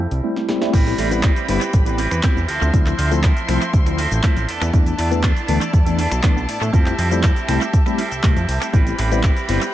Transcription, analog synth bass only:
0.11 0.21 C2 medium
0.73 0.93 A1 loud
0.98 1.32 A1 medium
1.48 1.59 G1 loud
1.74 2.07 A1 medium
2.11 2.21 E2 medium
2.37 2.46 E2 loud
2.61 2.71 D2 loud
2.73 2.93 D2 loud
2.98 3.32 D2 medium
3.48 3.59 C2 loud
3.73 4.07 D2 loud
4.11 4.21 A1 medium
4.36 4.46 A1 medium
4.48 4.59 E2 soft
4.61 4.71 E2 loud
4.98 5.32 E2 loud
5.48 5.59 D2 loud
5.73 6.07 E2 loud
6.12 6.21 B1 medium
6.36 6.46 B1 loud
6.61 6.71 A2 loud
6.73 6.93 F2 loud
6.98 7.32 F2 loud
7.49 7.59 C2 loud
8.11 8.21 C2 soft
8.24 8.34 C2 medium
8.36 8.46 F2 loud
8.48 8.59 C2 loud
8.73 8.93 A1 loud
8.99 9.32 A1 medium
9.49 9.59 G1 loud

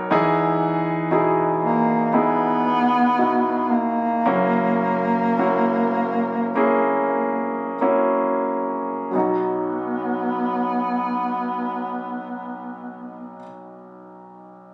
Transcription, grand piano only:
0.00 0.13 B1 medium
0.00 0.13 B2 medium
0.00 0.13 F#3 medium
0.00 0.11 B3 medium
0.00 0.11 D#4 medium
0.00 0.13 F#4 medium
0.00 0.13 A#4 medium
0.00 0.13 C#5 medium
0.11 4.22 E2 medium
0.11 4.22 E3 medium
0.11 1.06 B3 medium
0.11 1.06 D#4 medium
0.11 1.07 E4 medium
0.11 1.07 G#4 loud
1.11 2.08 B2 medium
1.11 2.08 D#4 medium
1.11 2.09 E4 medium
1.11 2.09 G#4 medium
2.13 3.13 B3 medium
2.13 3.13 D#4 medium
2.13 3.13 E4 medium
2.13 3.13 G#4 medium
3.18 4.21 B2 medium
3.18 4.21 D#4 soft
3.18 4.21 E4 medium
3.18 4.21 F#4 medium
4.26 9.11 F#1 medium
4.26 9.11 F#2 soft
4.26 5.33 A#3 medium
4.26 5.33 C#4 medium
4.26 5.33 E4 medium
4.26 5.33 F#4 medium
5.38 6.50 A#3 medium
5.38 6.50 C#4 medium
5.38 6.51 E4 medium
5.38 6.51 F#4 medium
6.55 7.74 A#3 medium
6.55 7.75 C#4 medium
6.55 7.75 E4 medium
6.55 7.75 G#4 medium
7.81 9.08 A#3 medium
7.81 9.08 C#4 medium
7.81 9.08 E4 medium
7.81 9.08 F#4 medium
9.11 13.38 B1 medium
9.11 13.35 F#3 medium
9.11 13.37 B3 soft
9.15 13.39 D#4 soft
9.15 13.42 F#4 medium

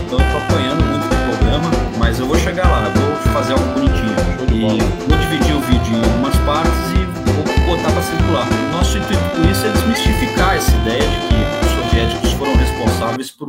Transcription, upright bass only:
0.07 muted upright bass stroke medium
0.19 0.31 C2 loud
0.38 muted upright bass stroke medium
0.49 0.61 G2 loud
0.69 muted upright bass stroke medium
0.80 0.92 A2 medium
1.00 muted upright bass stroke medium
1.11 1.23 A1 loud
1.42 1.54 G1 loud
1.72 1.85 G1 medium
1.92 muted upright bass stroke medium
2.03 2.15 B1 medium
2.23 2.30 G1 medium
2.34 2.46 D2 medium
2.54 muted upright bass stroke medium
2.65 2.77 C2 medium
2.84 muted upright bass stroke medium
2.95 3.07 G2 loud
3.15 muted upright bass stroke medium
3.26 3.38 A2 loud
3.45 muted upright bass stroke medium
3.56 3.69 E2 loud
3.76 muted upright bass stroke medium
3.87 3.99 F1 loud
4.19 4.31 F1 medium
4.48 4.61 A1 loud
4.69 4.76 F1 loud
4.80 4.92 F#1 loud
4.99 muted upright bass stroke medium
5.10 5.23 G1 loud
5.42 5.54 D2 medium
5.62 muted upright bass stroke medium
5.72 5.85 E2 medium
5.93 muted upright bass stroke medium
6.03 6.16 B1 medium
6.24 muted upright bass stroke medium
6.34 6.46 C2 loud
6.54 muted upright bass stroke medium
6.65 6.77 C2 medium
6.85 muted upright bass stroke medium
6.96 7.08 E2 loud
7.17 7.23 C2 loud
7.27 7.39 G2 loud
7.47 muted upright bass stroke medium
7.57 7.73 C2 medium
7.89 8.04 F2 medium
8.10 muted upright bass stroke medium
8.20 8.35 G2 medium
8.40 muted upright bass stroke medium
8.51 8.67 A2 loud
8.71 muted upright bass stroke medium
8.81 8.97 C2 medium
9.02 muted upright bass stroke medium
9.13 9.29 F2 medium
9.33 muted upright bass stroke medium
9.44 9.59 G2 loud
9.75 9.91 E2 loud
10.06 10.22 F1 medium
10.26 muted upright bass stroke medium
10.38 10.53 A1 loud
10.69 10.84 C2 medium
10.88 muted upright bass stroke medium
11.00 11.15 F1 medium
11.31 11.46 G1 loud
11.62 11.77 C2 medium
11.82 muted upright bass stroke medium
11.93 12.08 D2 medium
12.13 muted upright bass stroke medium
12.24 12.39 B1 medium
12.44 muted upright bass stroke medium
12.55 12.70 C2 medium
12.75 muted upright bass stroke medium
12.87 13.02 F2 loud
13.06 muted upright bass stroke medium

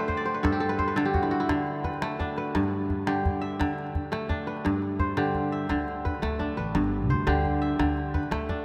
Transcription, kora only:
0.00 0.48 D3 medium
0.00 1.90 A3 medium
0.00 0.31 B4 medium
0.00 0.17 D5 medium
0.00 0.76 E5 medium
0.00 0.42 F#5 medium
0.00 0.31 G5 medium
0.08 0.25 C5 medium
0.17 1.28 D5 medium
0.25 0.75 C5 medium
0.34 0.69 B4 medium
0.43 1.54 G2 medium
0.43 0.60 A4 medium
0.52 1.05 G4 medium
0.60 0.96 A4 medium
0.69 0.87 B4 medium
0.79 1.90 C5 medium
0.88 1.84 B4 medium
0.96 1.48 D3 medium
0.96 2.28 A4 medium
1.05 1.37 G4 medium
1.14 1.31 F#4 medium
1.23 1.40 E4 medium
1.31 2.61 F#4 medium
1.40 2.97 E4 medium
1.49 2.59 D3 medium
1.84 2.37 B4 medium
2.02 4.02 A3 medium
2.20 3.87 D4 medium
2.38 3.61 B4 medium
2.55 3.64 G2 medium
3.07 3.58 D3 medium
3.07 4.48 G4 medium
3.41 4.45 E5 medium
3.60 4.69 D3 medium
4.12 6.12 A3 medium
4.29 5.97 D4 medium
4.47 5.05 B4 medium
4.65 5.74 G2 medium
4.99 6.11 C5 medium
5.17 5.69 D3 medium
5.17 6.58 G4 medium
5.52 6.56 E5 medium
5.70 6.79 D3 medium
6.05 6.57 B4 medium
6.22 8.22 A3 medium
6.39 8.07 D4 medium
6.57 7.16 B4 medium
6.75 7.84 G2 medium
7.10 8.20 C5 medium
7.27 7.78 D3 medium
7.27 8.64 G4 medium
7.62 8.64 E5 medium
7.79 8.64 D3 medium
8.14 8.64 B4 medium
8.31 8.64 A3 medium
8.49 8.64 D4 medium

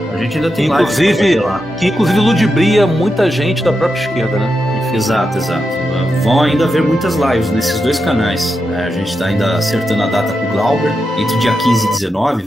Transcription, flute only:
0.00 0.33 F5 medium
0.31 0.68 E5 medium
0.69 1.47 D5 medium
1.46 3.24 G5 medium
3.61 4.38 E5 medium
4.37 5.10 A5 loud
5.08 5.44 G5 medium
5.43 6.14 E5 medium
6.12 6.46 D5 medium
6.46 7.22 C5 medium
7.20 8.94 F5 medium
9.29 10.66 E5 loud
10.69 11.04 A5 loud
11.03 11.98 B5 loud

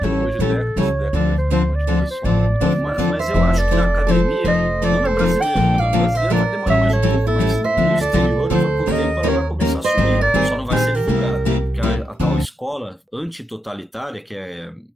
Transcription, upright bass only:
0.01 0.31 A1 medium
0.39 0.70 A#1 medium
0.76 1.07 C#2 medium
1.13 2.02 D2 medium
2.24 2.53 A1 medium
2.61 2.92 D2 medium
2.98 3.29 E2 medium
3.34 4.23 F1 medium
4.44 5.33 F1 medium
5.55 6.44 A#1 medium
6.66 7.55 A1 medium
7.77 8.06 D2 medium
8.13 8.45 C2 medium
8.50 8.82 D2 medium
8.87 9.76 D#2 medium
9.97 10.27 G#1 medium
10.34 10.65 G#1 medium
10.71 11.02 A#1 medium
11.07 11.96 C2 medium
12.20 12.45 D2 medium

